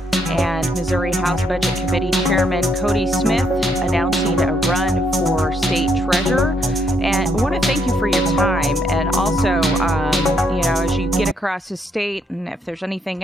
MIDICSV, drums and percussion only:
0, 0, Header, 1, 2, 480
1, 0, Start_track
1, 0, Tempo, 500000
1, 364, Time_signature, 4, 2, 24, 8
1, 10861, End_track
2, 0, Start_track
2, 0, Title_t, "Drums"
2, 123, Note_on_c, 9, 38, 57
2, 126, Note_on_c, 9, 69, 78
2, 219, Note_off_c, 9, 38, 0
2, 222, Note_off_c, 9, 69, 0
2, 248, Note_on_c, 9, 69, 44
2, 344, Note_off_c, 9, 69, 0
2, 366, Note_on_c, 9, 69, 31
2, 462, Note_off_c, 9, 69, 0
2, 605, Note_on_c, 9, 69, 73
2, 701, Note_off_c, 9, 69, 0
2, 728, Note_on_c, 9, 69, 43
2, 824, Note_off_c, 9, 69, 0
2, 845, Note_on_c, 9, 69, 29
2, 941, Note_off_c, 9, 69, 0
2, 1085, Note_on_c, 9, 69, 71
2, 1181, Note_off_c, 9, 69, 0
2, 1207, Note_on_c, 9, 69, 41
2, 1303, Note_off_c, 9, 69, 0
2, 1324, Note_on_c, 9, 69, 31
2, 1420, Note_off_c, 9, 69, 0
2, 1562, Note_on_c, 9, 38, 57
2, 1565, Note_on_c, 9, 69, 73
2, 1658, Note_off_c, 9, 38, 0
2, 1661, Note_off_c, 9, 69, 0
2, 1687, Note_on_c, 9, 69, 42
2, 1783, Note_off_c, 9, 69, 0
2, 1805, Note_on_c, 9, 69, 31
2, 1901, Note_off_c, 9, 69, 0
2, 2043, Note_on_c, 9, 38, 55
2, 2045, Note_on_c, 9, 69, 76
2, 2139, Note_off_c, 9, 38, 0
2, 2141, Note_off_c, 9, 69, 0
2, 2166, Note_on_c, 9, 69, 44
2, 2262, Note_off_c, 9, 69, 0
2, 2285, Note_on_c, 9, 69, 32
2, 2381, Note_off_c, 9, 69, 0
2, 2525, Note_on_c, 9, 69, 72
2, 2621, Note_off_c, 9, 69, 0
2, 2646, Note_on_c, 9, 69, 42
2, 2742, Note_off_c, 9, 69, 0
2, 2765, Note_on_c, 9, 69, 30
2, 2861, Note_off_c, 9, 69, 0
2, 3005, Note_on_c, 9, 69, 74
2, 3101, Note_off_c, 9, 69, 0
2, 3127, Note_on_c, 9, 69, 39
2, 3223, Note_off_c, 9, 69, 0
2, 3245, Note_on_c, 9, 69, 30
2, 3341, Note_off_c, 9, 69, 0
2, 3483, Note_on_c, 9, 38, 57
2, 3485, Note_on_c, 9, 69, 70
2, 3579, Note_off_c, 9, 38, 0
2, 3581, Note_off_c, 9, 69, 0
2, 3607, Note_on_c, 9, 69, 38
2, 3703, Note_off_c, 9, 69, 0
2, 3725, Note_on_c, 9, 69, 32
2, 3821, Note_off_c, 9, 69, 0
2, 3963, Note_on_c, 9, 38, 60
2, 3965, Note_on_c, 9, 69, 77
2, 4059, Note_off_c, 9, 38, 0
2, 4061, Note_off_c, 9, 69, 0
2, 4087, Note_on_c, 9, 69, 41
2, 4183, Note_off_c, 9, 69, 0
2, 4205, Note_on_c, 9, 69, 31
2, 4301, Note_off_c, 9, 69, 0
2, 4442, Note_on_c, 9, 38, 35
2, 4444, Note_on_c, 9, 69, 68
2, 4538, Note_off_c, 9, 38, 0
2, 4540, Note_off_c, 9, 69, 0
2, 4567, Note_on_c, 9, 69, 44
2, 4663, Note_off_c, 9, 69, 0
2, 4686, Note_on_c, 9, 69, 30
2, 4782, Note_off_c, 9, 69, 0
2, 4925, Note_on_c, 9, 69, 74
2, 5021, Note_off_c, 9, 69, 0
2, 5047, Note_on_c, 9, 69, 41
2, 5143, Note_off_c, 9, 69, 0
2, 5166, Note_on_c, 9, 69, 30
2, 5262, Note_off_c, 9, 69, 0
2, 5403, Note_on_c, 9, 38, 61
2, 5405, Note_on_c, 9, 69, 73
2, 5499, Note_off_c, 9, 38, 0
2, 5501, Note_off_c, 9, 69, 0
2, 5526, Note_on_c, 9, 69, 43
2, 5622, Note_off_c, 9, 69, 0
2, 5644, Note_on_c, 9, 69, 31
2, 5740, Note_off_c, 9, 69, 0
2, 5882, Note_on_c, 9, 38, 65
2, 5884, Note_on_c, 9, 69, 74
2, 5978, Note_off_c, 9, 38, 0
2, 5980, Note_off_c, 9, 69, 0
2, 6007, Note_on_c, 9, 69, 44
2, 6103, Note_off_c, 9, 69, 0
2, 6125, Note_on_c, 9, 69, 32
2, 6221, Note_off_c, 9, 69, 0
2, 6364, Note_on_c, 9, 69, 75
2, 6460, Note_off_c, 9, 69, 0
2, 6487, Note_on_c, 9, 69, 46
2, 6583, Note_off_c, 9, 69, 0
2, 6605, Note_on_c, 9, 69, 31
2, 6701, Note_off_c, 9, 69, 0
2, 6845, Note_on_c, 9, 69, 76
2, 6941, Note_off_c, 9, 69, 0
2, 6967, Note_on_c, 9, 69, 41
2, 7063, Note_off_c, 9, 69, 0
2, 7085, Note_on_c, 9, 69, 33
2, 7181, Note_off_c, 9, 69, 0
2, 7322, Note_on_c, 9, 38, 64
2, 7325, Note_on_c, 9, 69, 73
2, 7418, Note_off_c, 9, 38, 0
2, 7421, Note_off_c, 9, 69, 0
2, 7447, Note_on_c, 9, 69, 42
2, 7543, Note_off_c, 9, 69, 0
2, 7565, Note_on_c, 9, 69, 32
2, 7661, Note_off_c, 9, 69, 0
2, 7804, Note_on_c, 9, 38, 64
2, 7806, Note_on_c, 9, 69, 78
2, 7900, Note_off_c, 9, 38, 0
2, 7902, Note_off_c, 9, 69, 0
2, 7927, Note_on_c, 9, 69, 45
2, 8023, Note_off_c, 9, 69, 0
2, 8045, Note_on_c, 9, 69, 35
2, 8141, Note_off_c, 9, 69, 0
2, 8286, Note_on_c, 9, 69, 82
2, 8382, Note_off_c, 9, 69, 0
2, 8408, Note_on_c, 9, 69, 48
2, 8504, Note_off_c, 9, 69, 0
2, 8526, Note_on_c, 9, 69, 31
2, 8622, Note_off_c, 9, 69, 0
2, 8765, Note_on_c, 9, 69, 83
2, 8861, Note_off_c, 9, 69, 0
2, 8887, Note_on_c, 9, 69, 42
2, 8983, Note_off_c, 9, 69, 0
2, 9005, Note_on_c, 9, 69, 35
2, 9101, Note_off_c, 9, 69, 0
2, 9244, Note_on_c, 9, 38, 60
2, 9246, Note_on_c, 9, 69, 82
2, 9340, Note_off_c, 9, 38, 0
2, 9342, Note_off_c, 9, 69, 0
2, 9368, Note_on_c, 9, 69, 43
2, 9464, Note_off_c, 9, 69, 0
2, 9487, Note_on_c, 9, 69, 33
2, 9583, Note_off_c, 9, 69, 0
2, 9723, Note_on_c, 9, 38, 66
2, 9725, Note_on_c, 9, 69, 81
2, 9819, Note_off_c, 9, 38, 0
2, 9821, Note_off_c, 9, 69, 0
2, 9847, Note_on_c, 9, 69, 48
2, 9943, Note_off_c, 9, 69, 0
2, 9965, Note_on_c, 9, 69, 35
2, 10061, Note_off_c, 9, 69, 0
2, 10204, Note_on_c, 9, 69, 80
2, 10300, Note_off_c, 9, 69, 0
2, 10325, Note_on_c, 9, 69, 45
2, 10421, Note_off_c, 9, 69, 0
2, 10443, Note_on_c, 9, 69, 33
2, 10539, Note_off_c, 9, 69, 0
2, 10684, Note_on_c, 9, 69, 82
2, 10780, Note_off_c, 9, 69, 0
2, 10805, Note_on_c, 9, 69, 45
2, 10861, Note_off_c, 9, 69, 0
2, 10861, End_track
0, 0, End_of_file